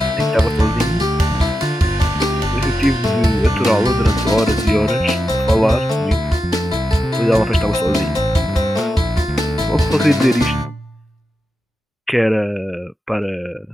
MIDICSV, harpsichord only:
0, 0, Header, 1, 2, 480
1, 0, Start_track
1, 0, Key_signature, -1, "minor"
1, 0, Tempo, 408719
1, 464, Time_signature, 7, 3, 24, 8
1, 15143, End_track
2, 0, Start_track
2, 0, Title_t, "Harpsichord"
2, 0, Program_c, 0, 6
2, 6, Note_on_c, 0, 64, 81
2, 234, Note_on_c, 0, 57, 82
2, 235, Note_off_c, 0, 64, 0
2, 468, Note_off_c, 0, 57, 0
2, 476, Note_on_c, 0, 69, 94
2, 706, Note_on_c, 0, 62, 77
2, 709, Note_off_c, 0, 69, 0
2, 941, Note_on_c, 0, 65, 81
2, 944, Note_off_c, 0, 62, 0
2, 1178, Note_on_c, 0, 67, 84
2, 1181, Note_off_c, 0, 65, 0
2, 1411, Note_on_c, 0, 62, 89
2, 1418, Note_off_c, 0, 67, 0
2, 1655, Note_off_c, 0, 62, 0
2, 1656, Note_on_c, 0, 64, 85
2, 1889, Note_on_c, 0, 65, 78
2, 1896, Note_off_c, 0, 64, 0
2, 2118, Note_off_c, 0, 65, 0
2, 2132, Note_on_c, 0, 65, 86
2, 2347, Note_on_c, 0, 62, 76
2, 2374, Note_off_c, 0, 65, 0
2, 2587, Note_on_c, 0, 67, 86
2, 2601, Note_off_c, 0, 62, 0
2, 2840, Note_off_c, 0, 67, 0
2, 2843, Note_on_c, 0, 62, 87
2, 3083, Note_on_c, 0, 65, 93
2, 3088, Note_off_c, 0, 62, 0
2, 3320, Note_off_c, 0, 65, 0
2, 3334, Note_on_c, 0, 65, 76
2, 3569, Note_on_c, 0, 57, 82
2, 3573, Note_off_c, 0, 65, 0
2, 3803, Note_on_c, 0, 69, 101
2, 3811, Note_off_c, 0, 57, 0
2, 4047, Note_off_c, 0, 69, 0
2, 4059, Note_on_c, 0, 62, 78
2, 4295, Note_off_c, 0, 62, 0
2, 4303, Note_on_c, 0, 65, 83
2, 4531, Note_on_c, 0, 67, 85
2, 4537, Note_off_c, 0, 65, 0
2, 4761, Note_on_c, 0, 62, 92
2, 4771, Note_off_c, 0, 67, 0
2, 5006, Note_off_c, 0, 62, 0
2, 5012, Note_on_c, 0, 64, 80
2, 5245, Note_on_c, 0, 65, 86
2, 5251, Note_off_c, 0, 64, 0
2, 5488, Note_off_c, 0, 65, 0
2, 5489, Note_on_c, 0, 64, 85
2, 5730, Note_off_c, 0, 64, 0
2, 5730, Note_on_c, 0, 60, 68
2, 5959, Note_on_c, 0, 64, 76
2, 5971, Note_off_c, 0, 60, 0
2, 6204, Note_on_c, 0, 60, 77
2, 6206, Note_off_c, 0, 64, 0
2, 6437, Note_on_c, 0, 64, 79
2, 6448, Note_off_c, 0, 60, 0
2, 6682, Note_on_c, 0, 60, 75
2, 6685, Note_off_c, 0, 64, 0
2, 6924, Note_on_c, 0, 57, 69
2, 6928, Note_off_c, 0, 60, 0
2, 7169, Note_off_c, 0, 57, 0
2, 7179, Note_on_c, 0, 64, 83
2, 7417, Note_off_c, 0, 64, 0
2, 7418, Note_on_c, 0, 65, 73
2, 7657, Note_off_c, 0, 65, 0
2, 7661, Note_on_c, 0, 69, 75
2, 7887, Note_on_c, 0, 64, 81
2, 7899, Note_off_c, 0, 69, 0
2, 8113, Note_on_c, 0, 69, 85
2, 8132, Note_off_c, 0, 64, 0
2, 8365, Note_off_c, 0, 69, 0
2, 8368, Note_on_c, 0, 64, 68
2, 8600, Note_on_c, 0, 65, 78
2, 8613, Note_off_c, 0, 64, 0
2, 8848, Note_on_c, 0, 64, 92
2, 8849, Note_off_c, 0, 65, 0
2, 9084, Note_on_c, 0, 60, 71
2, 9094, Note_off_c, 0, 64, 0
2, 9329, Note_on_c, 0, 64, 72
2, 9332, Note_off_c, 0, 60, 0
2, 9574, Note_off_c, 0, 64, 0
2, 9576, Note_on_c, 0, 60, 75
2, 9812, Note_on_c, 0, 64, 90
2, 9818, Note_off_c, 0, 60, 0
2, 10050, Note_on_c, 0, 60, 74
2, 10056, Note_off_c, 0, 64, 0
2, 10283, Note_on_c, 0, 57, 76
2, 10295, Note_off_c, 0, 60, 0
2, 10532, Note_off_c, 0, 57, 0
2, 10532, Note_on_c, 0, 64, 87
2, 10766, Note_on_c, 0, 65, 73
2, 10777, Note_off_c, 0, 64, 0
2, 11014, Note_off_c, 0, 65, 0
2, 11016, Note_on_c, 0, 69, 86
2, 11251, Note_on_c, 0, 64, 88
2, 11259, Note_off_c, 0, 69, 0
2, 11496, Note_off_c, 0, 64, 0
2, 11496, Note_on_c, 0, 69, 88
2, 11739, Note_off_c, 0, 69, 0
2, 11741, Note_on_c, 0, 64, 74
2, 11979, Note_on_c, 0, 65, 81
2, 11981, Note_off_c, 0, 64, 0
2, 12221, Note_off_c, 0, 65, 0
2, 12223, Note_on_c, 0, 62, 80
2, 12463, Note_off_c, 0, 62, 0
2, 15143, End_track
0, 0, End_of_file